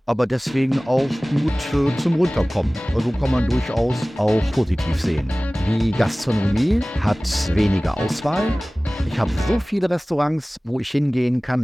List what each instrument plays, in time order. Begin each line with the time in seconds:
0.46 snare
0.71 snare
0.97 snare
1.10 snare
1.22 snare
1.36 snare
1.48 analog synth bass B1, overdriven electric guitar C#4 D#4 A4, kick, crash
1.73 analog synth bass B2, muted overdriven electric guitar stroke, kick, closed hi-hat
1.86 analog synth bass B2, overdriven electric guitar C#4 D#4 A4, snare
1.98 muted overdriven electric guitar stroke, snare, closed hi-hat
2.12 muted overdriven electric guitar stroke
2.24 analog synth bass B1, overdriven electric guitar C#4 D#4 A4, snare, closed hi-hat
2.37 analog synth bass B1, muted overdriven electric guitar stroke, kick, snare
2.50 analog synth bass D2, muted overdriven electric guitar stroke, closed hi-hat
2.63 analog synth bass D2, kick, snare
2.75 overdriven electric guitar C#4 D#4 B4, closed hi-hat
2.88 analog synth bass D#2, muted overdriven electric guitar stroke, kick, snare
2.99 muted overdriven electric guitar stroke, snare, closed hi-hat
3.13 analog synth bass B1, muted overdriven electric guitar stroke
3.25 analog synth bass C#2, overdriven electric guitar C#4 D#4 A4, closed hi-hat
3.39 analog synth bass C2, muted overdriven electric guitar stroke
3.50 analog synth bass B1, overdriven electric guitar C#4 D#4 A4, kick, closed hi-hat
3.77 muted overdriven electric guitar stroke, kick, closed hi-hat
3.90 analog synth bass B2, overdriven electric guitar C#4 D#4 A4, snare
4.02 muted overdriven electric guitar stroke, snare, closed hi-hat
4.16 muted overdriven electric guitar stroke, closed hi-hat
4.28 analog synth bass B1, overdriven electric guitar C#4 D#4 A4, closed hi-hat
4.41 analog synth bass B1, muted overdriven electric guitar stroke, kick, snare
4.53 analog synth bass D2, muted overdriven electric guitar stroke, closed hi-hat
4.66 analog synth bass D2
4.78 overdriven electric guitar C#4 D#4 B4, kick, closed hi-hat
4.92 analog synth bass D#2, muted overdriven electric guitar stroke, kick, snare, closed hi-hat
5.04 snare, closed hi-hat
5.18 muted overdriven electric guitar stroke, kick
5.29 analog synth bass B1, overdriven electric guitar C#4 D#4 A4, closed hi-hat
5.42 muted overdriven electric guitar stroke
5.54 analog synth bass B1, overdriven electric guitar C#4 D#4 A4, kick, closed hi-hat
5.80 analog synth bass B2, muted overdriven electric guitar stroke, kick, closed hi-hat
5.93 analog synth bass B2, overdriven electric guitar C#4 D#4 A4, snare
6.05 muted overdriven electric guitar stroke, snare, closed hi-hat
6.19 muted overdriven electric guitar stroke, closed hi-hat
6.30 analog synth bass B1, overdriven electric guitar C#4 D#4 A4, closed hi-hat
6.43 analog synth bass B1, muted overdriven electric guitar stroke, kick, snare
6.56 analog synth bass D2, muted overdriven electric guitar stroke, closed hi-hat
6.71 analog synth bass D2, kick, snare
6.81 overdriven electric guitar C#4 D#4 B4, closed hi-hat
6.95 analog synth bass D#2, muted overdriven electric guitar stroke, kick, snare
7.07 muted overdriven electric guitar stroke, snare, closed hi-hat
7.20 analog synth bass B1, muted overdriven electric guitar stroke
7.32 analog synth bass C#2, overdriven electric guitar C#4 D#4 A4, closed hi-hat
7.46 analog synth bass C2, muted overdriven electric guitar stroke
7.57 analog synth bass B1, overdriven electric guitar C#4 D#4 A4, kick, closed hi-hat
7.83 analog synth bass B2, muted overdriven electric guitar stroke, kick, closed hi-hat
7.97 analog synth bass B2, horn section A3 F#4 C#5, overdriven electric guitar C#4 D#4 A4, snare
8.08 muted overdriven electric guitar stroke, snare, closed hi-hat
8.22 muted overdriven electric guitar stroke, closed hi-hat
8.33 analog synth bass B1, horn section A3 F#4 C#5, overdriven electric guitar C#4 D#4 A4, snare, closed hi-hat
8.48 analog synth bass B1, muted overdriven electric guitar stroke, kick, snare
8.60 analog synth bass D2, muted overdriven electric guitar stroke, closed hi-hat
8.76 analog synth bass D2
8.85 overdriven electric guitar C#4 D#4 B4, kick, open hi-hat
8.99 analog synth bass D#2, muted overdriven electric guitar stroke, kick, snare, closed hi-hat
9.11 muted overdriven electric guitar stroke, snare
9.25 analog synth bass B1, muted overdriven electric guitar stroke, snare
9.37 analog synth bass B1, horn section A3 F#4 C#5, overdriven electric guitar C#4 D#4 A4, kick, crash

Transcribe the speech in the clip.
aber deswegen auch gut äh, zum Runterkommen. Also kann man durchaus auch positiv sehen. Die Gastronomie hat weniger Auswahl. Ich habe so viele Restaurants, wo ich hingehen kann